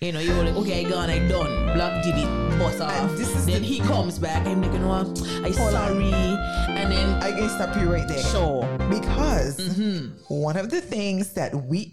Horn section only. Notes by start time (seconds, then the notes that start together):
0.28 C4 E4 F4 A4 C5
1.67 C4 E4 F4 A4 C5
2.50 A#3 D4 F4 G4 A#4
2.95 A#3 D4 F4 G4 A#4
3.23 A#3 D4 F4 G4 A#4
3.79 A#3 D4 F4 G4 A#4
4.34 A#3 D4 F4 G4 A#4
4.62 A#3 D4 F4 G4 A#4
4.72 C4 E4 F4 A4 C5
6.11 C4 E4 F4 A4 C5
6.95 C4 F4 G4 A#4 C5
7.40 C4 F4 G4 A#4 C5
7.67 C4 F4 G4 A#4 C5
8.23 C4 F4 G4 A#4 C5
8.78 C4 F4 G4 A#4 C5
9.06 C4 F4 G4 A#4 C5
9.16 C4 E4 F4 A4 C5